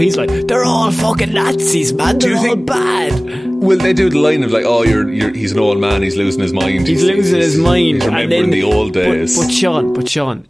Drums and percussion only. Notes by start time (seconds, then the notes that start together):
0.28 cajon bass, cajon slap
0.99 cajon slap
1.17 cajon bass
2.05 cajon bass, cajon slap
2.24 cajon slap
3.11 cajon bass
3.28 cajon slap
3.80 cajon slap
3.98 cajon bass, cajon slap
4.34 cajon slap
4.68 cajon slap
4.86 cajon bass
5.21 cajon slap
5.90 cajon bass, cajon slap
6.61 cajon slap
6.78 cajon bass
7.65 cajon bass
8.01 cajon slap
8.71 cajon bass, cajon slap
9.42 cajon slap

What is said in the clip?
He's like, they're all fucking Nazis, man. They're you all think- bad. Will they do the line of like, oh, you're, you're, he's an old man, he's losing his mind. He's, losing his mind. He's remembering then- the old days. But, Sean, but Sean,